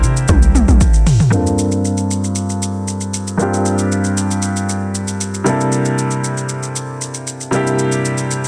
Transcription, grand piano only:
0.00 1.27 A#3 medium
0.00 1.28 D4 medium
0.00 1.28 E4 medium
0.00 1.29 G4 medium
0.00 1.34 A#4 medium
0.00 1.33 C5 medium
1.30 3.34 G2 medium
1.30 3.35 A#3 medium
1.30 3.35 C4 medium
1.30 3.36 D4 medium
1.30 3.36 F4 medium
1.35 3.37 A4 medium
3.38 5.41 G2 medium
3.38 5.42 A#3 medium
3.38 5.42 C4 medium
3.38 5.43 D4 medium
3.38 5.43 F4 medium
3.42 5.44 G4 medium
5.44 7.48 C3 medium
5.44 7.49 G3 medium
5.44 7.49 A#3 medium
5.44 7.50 D4 medium
5.44 7.50 E4 medium
5.49 7.50 A4 medium
7.51 8.47 C3 medium
7.51 8.47 G3 medium
7.51 8.47 A#3 medium
7.51 8.47 D4 medium
7.51 8.47 E4 medium
7.56 8.47 G4 medium

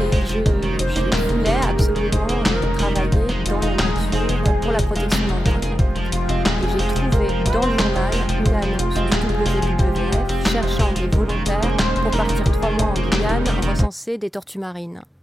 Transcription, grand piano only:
0.00 0.42 G#3 loud
0.00 0.42 F4 medium
0.00 0.42 G4 medium
0.00 0.42 C5 loud
0.46 0.92 G#3 medium
0.46 0.92 C#4 medium
0.46 0.92 D#4 medium
0.46 0.92 A#4 medium
0.96 1.42 G#3 loud
0.96 1.42 C#4 loud
0.96 1.42 D#4 medium
0.96 1.42 C5 loud
1.46 1.75 G#3 medium
1.46 1.75 C#4 medium
1.46 1.75 D#4 medium
1.46 1.75 A#4 loud
1.79 2.08 G#3 medium
1.79 2.09 C#4 medium
1.79 2.08 D#4 medium
1.79 2.09 A#4 loud
2.12 2.58 G#3 medium
2.12 2.59 C#4 medium
2.12 2.59 D#4 medium
2.12 2.58 C5 loud
2.63 3.09 G#3 loud
2.63 3.09 C#4 medium
2.63 3.09 D#4 medium
2.63 3.09 A#4 loud
3.12 3.58 G#3 medium
3.12 3.58 D#4 medium
3.12 3.58 F4 medium
3.12 3.58 C5 medium
3.63 4.09 G#3 loud
3.63 4.08 D#4 medium
3.63 4.09 F4 medium
3.63 4.08 D#5 loud
4.12 4.42 G#3 medium
4.12 4.42 D#4 medium
4.12 4.42 F4 medium
4.12 4.42 C5 loud
4.46 4.75 G#3 medium
4.46 4.75 D#4 medium
4.46 4.75 F4 medium
4.46 4.75 C5 medium
4.96 5.42 G#3 medium
4.96 5.42 D#4 medium
4.96 5.42 F4 medium
4.96 5.42 F5 loud
5.46 5.75 G#3 medium
5.46 5.75 D#4 medium
5.46 5.75 F4 medium
5.46 5.75 A#4 loud
5.79 6.25 G#3 medium
5.79 6.25 F4 medium
5.79 6.25 G4 medium
5.79 6.25 C5 medium
6.29 6.75 G#3 loud
6.29 6.75 F4 medium
6.29 6.75 G4 loud
6.29 6.75 D#5 loud
6.79 7.08 G#3 medium
6.79 7.08 F4 medium
6.79 7.08 G4 medium
6.79 7.08 C5 loud
7.12 7.42 G#3 medium
7.12 7.42 F4 medium
7.12 7.42 G4 medium
7.12 7.42 C5 loud
7.46 7.92 G#3 loud
7.46 7.92 F4 medium
7.46 7.92 G4 medium
7.46 7.92 D#5 loud
7.96 8.42 G#3 loud
7.96 8.42 F4 medium
7.96 8.42 G4 medium
7.96 8.42 C5 loud
8.46 8.92 G#3 medium
8.46 8.92 F4 medium
8.46 8.92 G4 medium
8.46 8.92 C5 medium
8.96 9.42 G#3 loud
8.96 9.42 F4 loud
8.96 9.42 G4 medium
8.96 9.42 D#5 loud
9.46 9.75 G#3 medium
9.46 9.75 F4 medium
9.46 9.75 G4 medium
9.46 9.75 C5 loud
9.79 10.09 G#3 medium
9.79 10.09 F4 medium
9.79 10.09 G4 medium
9.79 10.08 C5 medium
10.12 10.58 G#3 medium
10.12 10.58 F4 medium
10.12 10.58 G4 medium
10.12 10.59 D#5 loud
10.62 11.08 G#3 loud
10.62 11.08 F4 medium
10.62 11.08 G4 medium
10.62 11.09 C5 loud
11.12 11.58 G#3 medium
11.12 11.58 C#4 medium
11.12 11.59 D#4 medium
11.12 11.58 A#4 medium
11.63 12.09 G#3 loud
11.63 12.09 C#4 medium
11.63 12.09 D#4 loud
11.63 12.08 C5 loud
12.13 12.42 G#3 medium
12.13 12.42 C#4 medium
12.13 12.42 D#4 medium
12.13 12.42 A#4 medium
12.46 12.75 G#3 medium
12.46 12.75 C#4 medium
12.46 12.75 D#4 medium
12.46 12.75 A#4 medium
12.79 13.25 G#3 loud
12.79 13.25 C#4 medium
12.79 13.25 D#4 medium
12.79 13.25 C5 loud
13.29 13.75 G#3 loud
13.29 13.75 C#4 medium
13.29 13.75 D#4 medium
13.29 13.75 A#4 loud
13.79 13.89 G#3 medium
13.79 13.89 D#4 medium
13.79 13.89 F4 medium
13.79 13.89 C5 medium

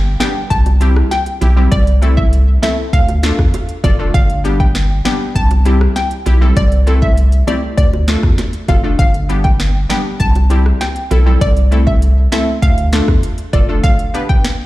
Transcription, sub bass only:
0.00 0.16 G1 loud
0.51 1.03 C2 loud
1.42 1.68 B1 medium
1.72 2.59 C2 loud
2.93 3.33 D2 loud
3.39 3.52 E2 medium
3.84 4.10 F1 loud
4.14 5.01 G1 loud
5.35 5.88 C2 loud
6.26 6.53 B1 medium
6.57 7.44 C2 loud
7.78 8.17 D2 loud
8.23 8.36 E2 medium
8.69 8.95 F1 loud
8.99 9.86 G1 loud
10.20 10.73 C2 loud
11.11 11.37 B1 loud
11.41 12.28 C2 loud
12.62 13.02 D2 loud
13.08 13.21 E2 medium
13.53 13.80 F1 loud

